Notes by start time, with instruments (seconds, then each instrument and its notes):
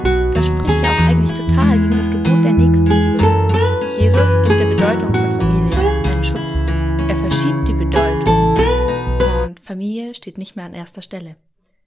Already playing: steel-string acoustic guitar B2 F#3 B3 D#4
0.04 fingered electric bass B1, nylon-string guitar F#4
0.35 fingered electric bass D#2, steel-string acoustic guitar F#3
0.67 fingered electric bass D#2, steel-string acoustic guitar C#4, nylon-string guitar G#4
0.84 steel-string acoustic guitar D#4
0.97 fingered electric bass E2, steel-string acoustic guitar E3
1.29 steel-string acoustic guitar E4
1.47 fingered electric bass E2
1.60 steel-string acoustic guitar G#3
1.91 steel-string acoustic guitar B3
2.25 steel-string acoustic guitar E3, fingered electric bass E3
2.57 fingered electric bass E2
2.86 steel-string acoustic guitar G#3
2.90 nylon-string guitar G#4
3.19 steel-string acoustic guitar F#2, fingered electric bass F#2
3.23 nylon-string guitar A4
3.49 steel-string acoustic guitar F#2
3.54 nylon-string guitar B4
3.81 steel-string acoustic guitar C#4
4.00 fingered electric bass F#2
4.14 steel-string acoustic guitar E3, nylon-string guitar B4
4.45 steel-string acoustic guitar A3
4.50 nylon-string guitar G#4
4.78 steel-string acoustic guitar F#2, fingered electric bass F#3, nylon-string guitar F#4
5.09 fingered electric bass A2
5.14 nylon-string guitar F#4
5.40 fingered electric bass A1, steel-string acoustic guitar E3
5.72 fingered electric bass C#2, steel-string acoustic guitar C#3
5.77 nylon-string guitar G#4
6.04 fingered electric bass C#2, steel-string acoustic guitar C#3
6.36 steel-string acoustic guitar E4
6.54 fingered electric bass C#2
6.67 steel-string acoustic guitar E3
6.99 steel-string acoustic guitar C#4
7.31 steel-string acoustic guitar C#3, fingered electric bass C#3
7.62 fingered electric bass C#2
7.93 steel-string acoustic guitar E3, nylon-string guitar G#4
8.26 fingered electric bass A1, steel-string acoustic guitar E4, nylon-string guitar A4
8.56 fingered electric bass B1, steel-string acoustic guitar B2, nylon-string guitar B4
8.88 steel-string acoustic guitar D#4
9.07 fingered electric bass B1
9.20 steel-string acoustic guitar F#3, nylon-string guitar B4